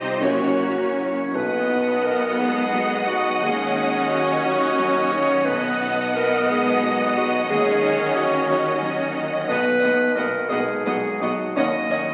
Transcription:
Already playing: grand piano C2 D#4 C5, double bass section C2, harp C3 C4 D#4 G4, viola section C4 G4, cello section D#4, violin section C5 D#5
0.21 double bass section F#1, grand piano F#2 E4 A#4, harp F#2, french horn section F#3, viola section A#3 F#4, cello section C#4, clarinet F#4, violin section C#5
0.62 harp A#3
0.98 french horn section C#4, harp E4 F#4, clarinet C#5
1.34 grand piano B1, double bass section B1, cello section B2, harp B2, viola section B3, french horn section B3, clarinet B4, violin section D#5 F#5
1.69 harp B3, grand piano D#4
2.04 grand piano B3, harp F#4, french horn section A#4, clarinet A#4
2.38 french horn section G#3, grand piano D#4, clarinet G#4, harp B4
2.73 grand piano F#3, harp D#5
3.07 french horn section F#3, grand piano D#4, clarinet F#4, harp F#4
3.41 grand piano D#2, double bass section D#2, cello section D#3, harp D#3, french horn section G#3, viola section C#4, clarinet G#4
3.76 harp C#4, grand piano D#4
4.10 french horn section F#3, clarinet F#4, harp F#4, grand piano C#5
4.45 french horn section F#3, grand piano D#4, clarinet F#4, harp C#5
4.79 grand piano F#3, harp D#5
5.12 french horn section C#4, grand piano D#4, harp F#4, clarinet C#5
5.46 grand piano B1, double bass section B1, cello section B2, harp B2, viola section B3, clarinet B4, violin section D#5 F#5
5.50 french horn section B3
5.82 harp B3, grand piano D#4
6.16 grand piano B3, harp F#4, french horn section A#4, clarinet A#4
6.49 french horn section G#3, grand piano D#4, clarinet G#4, harp B4
6.83 grand piano F#3
7.17 french horn section F#3, grand piano D#4, clarinet F#4
7.50 grand piano D#2, double bass section D#2, cello section D#3, harp D#3, french horn section G#3, viola section C#4, clarinet G#4
7.83 harp C#4, grand piano D#4
8.16 french horn section F#3, clarinet F#4, harp F#4, grand piano C#5
8.49 french horn section F#3, grand piano D#4, clarinet F#4
8.82 grand piano F#3, harp D#5
9.16 grand piano D#4, harp F#4
9.47 grand piano B1, double bass section B1, cello section B2, harp B2, viola section B3, french horn section B3, clarinet B4, violin section D#5 F#5
9.81 double bass section B1, cello section B2, harp B3, viola section B3, grand piano D#4, violin section D#5 F#5
10.15 double bass section B1, cello section B2, grand piano B3, viola section B3, harp F#4, clarinet A#4, french horn section A#4, violin section D#5 F#5
10.49 double bass section B1, cello section B2, french horn section G#3, viola section B3, grand piano D#4, clarinet G#4, harp B4, violin section D#5 F#5
10.84 double bass section B1, cello section B2, grand piano F#3, viola section B3, violin section D#5 F#5, harp D#5
11.21 double bass section B1, cello section B2, french horn section F#3, viola section B3, grand piano D#4, clarinet F#4, harp F#4, violin section D#5 F#5
11.56 double bass section D#2, grand piano D#2, cello section D#3, harp D#3, viola section C#4, french horn section D#4, clarinet D#5, violin section D#5 F#5
11.89 double bass section D#2, cello section D#3, viola section C#4, harp C#4, grand piano D#4, violin section D#5 F#5

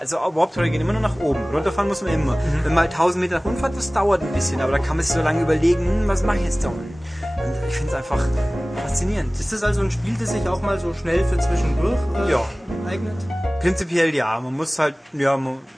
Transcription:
0.56 upright bass A#1, grand piano G#3 C4 C#4 F4
1.17 grand piano F5, muted upright bass stroke
1.31 upright bass C#2, grand piano F4 C#5
1.36 grand piano G#4
1.58 grand piano A#4
1.83 grand piano C5
1.93 muted upright bass stroke
2.07 upright bass A#1, grand piano G#3 C4 C#4 F4 G#4 C#5
2.32 grand piano G#4 D#5
2.70 grand piano G#4 C#5 F5
2.83 upright bass F2
3.33 upright bass C#2
3.45 upright bass C2, grand piano G#3 C4 C#4 F4
3.58 upright bass C#2
4.20 grand piano G#3 C4 C#4 F4 D#5, muted upright bass stroke
4.34 upright bass F2, grand piano G#4 D#5
4.58 grand piano F4 G#4 C#5
4.72 upright bass C2
5.10 upright bass A#1, grand piano G#4 C#5 F5
5.34 grand piano G#4 C#5 F5
5.71 grand piano C#5
5.85 upright bass F1, grand piano F4 G#4 C5
6.10 grand piano C#5
6.17 grand piano C5
6.23 grand piano G#3 C4 C#4 F4 A#4
6.34 grand piano C5
6.61 upright bass D#2, grand piano F#3 A#3 C#4 F4
7.23 grand piano F5
7.37 upright bass A#1, grand piano F#4 A#4 C#5
7.63 grand piano A#4
7.88 grand piano C5
7.99 muted upright bass stroke
8.12 upright bass A#1, grand piano G#3 C4 C#4 F4 G#4 C#5
8.37 grand piano G#4 D#5
8.51 upright bass A1, grand piano G#3 C4 C#4 F4
8.76 grand piano G#4 C#5 F5
8.89 upright bass F1
9.51 muted upright bass stroke
9.65 upright bass A#1
10.27 grand piano G#3 C4 C#4 F4 G#4 D#5
10.41 upright bass F1
10.64 grand piano G#4 D#5
11.14 upright bass A#1, grand piano F4 G#4 C#5
11.39 grand piano C#5 F5
11.43 grand piano G#4
11.56 grand piano G#3 A#3 C#4 F4
11.77 grand piano D#5
11.91 upright bass C#2, grand piano G#4 D#5
12.15 grand piano G#3 C4 C#4 G#4 C#5 F5
12.19 grand piano F4
12.54 muted upright bass stroke
12.68 upright bass F#2, grand piano G#3 A#3 C#4 F4
13.30 grand piano F#5
13.44 upright bass C#2, grand piano A#4 C#5 F5
13.70 grand piano C#5

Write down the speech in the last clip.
Also Warp-Tore gehen immer nur nach oben, runterfahren muss man immer. Wenn man halt 1000 Meter nach unten fährt, das dauert ein bisschen, aber da kann man sich so lange überlegen, hm, was mache ich jetzt da unten? Und ich finde es einfach faszinierend. Ist das also ein Spiel, das sich auch mal so schnell für zwischendurch äh, Ja. eignet? Prinzipiell ja, man muss halt, ja, man,